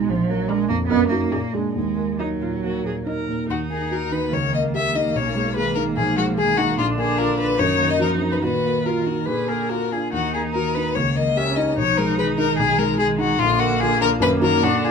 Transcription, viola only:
0.50 0.81 A#4 medium
0.90 1.21 A#4 medium
1.32 1.64 G#4 medium
2.19 2.27 D#4 medium
2.41 2.49 F4 soft
2.64 2.86 F#4 medium
2.86 2.94 G#4 soft
3.08 3.50 A#4 medium
3.51 4.30 D#4 soft
4.34 6.80 A#3 medium
6.78 7.59 D4 medium
7.59 8.44 D#4 medium
8.42 8.81 F#4 medium
8.84 9.08 F4 medium
9.06 9.26 F#4 soft
9.27 9.50 G#4 medium
9.49 9.71 A#4 soft
9.69 9.92 F#4 medium
9.91 10.11 F4 soft
10.12 10.98 D#4 medium
10.96 11.39 A#3 medium
11.38 11.77 C#4 medium
11.78 12.61 D#4 medium
12.60 13.40 G#3 medium
13.41 14.64 A#3 medium
14.62 14.90 D4 medium

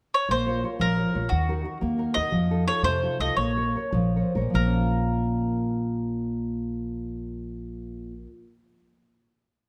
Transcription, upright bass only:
0.29 0.62 A#1 medium
0.80 1.02 A#1 medium
1.15 1.25 A#1 medium
1.31 1.64 D#2 medium
1.82 2.04 D#2 medium
2.16 2.27 D#2 medium
2.32 2.65 F2 medium
2.83 3.06 F2 medium
3.19 3.31 C2 medium
3.37 3.74 A#1 medium
3.93 4.20 A#1 medium
4.35 4.49 A#1 medium
4.54 8.26 A#1 medium

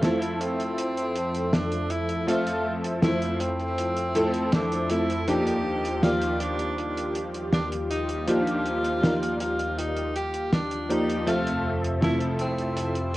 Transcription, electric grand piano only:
0.01 2.23 F3 medium
0.01 2.23 A3 medium
0.01 2.23 C4 medium
0.01 2.24 E4 medium
0.01 2.24 A4 medium
2.27 2.98 F3 medium
2.27 2.98 A3 medium
2.27 2.98 C4 medium
2.27 2.99 A4 medium
2.27 2.99 E5 medium
3.02 4.10 F3 medium
3.02 4.11 A3 medium
3.02 4.11 C4 medium
3.02 4.11 E4 medium
3.02 4.12 C5 medium
4.15 4.86 F3 medium
4.15 4.86 A3 medium
4.15 4.86 C4 medium
4.15 4.86 E4 medium
4.15 4.86 A4 loud
4.90 5.23 F3 medium
4.90 5.23 A3 medium
4.90 5.23 C4 medium
4.90 5.24 E4 medium
4.90 5.24 A4 medium
5.27 5.98 F3 medium
5.27 5.98 A#3 medium
5.27 5.99 D4 medium
5.27 5.99 D#4 medium
5.27 5.99 G4 loud
6.02 8.24 D#3 medium
6.02 8.23 F3 medium
6.02 8.23 A#3 medium
6.02 8.24 G4 medium
6.02 8.23 D5 medium
8.27 8.98 F3 medium
8.27 8.98 A#3 medium
8.27 8.98 D4 medium
8.27 8.99 D#4 medium
8.27 8.99 G4 medium
9.01 10.10 F3 medium
9.01 10.10 A#3 medium
9.01 10.11 D#4 medium
9.01 10.12 A#4 medium
9.01 10.11 D5 medium
10.89 11.22 F3 medium
10.89 11.22 A#3 medium
10.89 11.22 D#4 medium
10.89 11.22 G4 medium
10.89 11.22 D5 medium
11.26 11.98 F3 medium
11.26 11.98 A3 medium
11.26 11.98 C4 medium
11.26 11.98 A4 loud
11.26 11.98 E5 medium
12.01 13.17 F3 medium
12.01 13.17 A3 medium
12.01 13.17 C4 medium
12.01 13.17 E4 medium
12.01 13.17 A4 medium

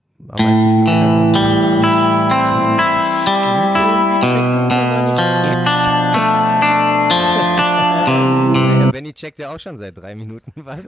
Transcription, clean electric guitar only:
0.39 2.79 A2 soft
0.88 3.28 E3 soft
1.35 3.26 G3 soft
1.84 2.78 E4 soft
2.31 4.23 C4 soft
2.79 3.74 E4 soft
3.27 4.23 G3 soft
3.75 4.23 E4 soft
4.23 4.70 B2 soft
4.71 7.11 B2 soft
5.18 7.10 F3 soft
5.66 6.61 D4 soft
6.14 8.07 A3 soft
6.62 7.58 D4 soft
7.11 8.07 F3 soft
7.59 8.07 D4 soft
8.07 8.54 C3 soft
8.55 8.92 C3 soft

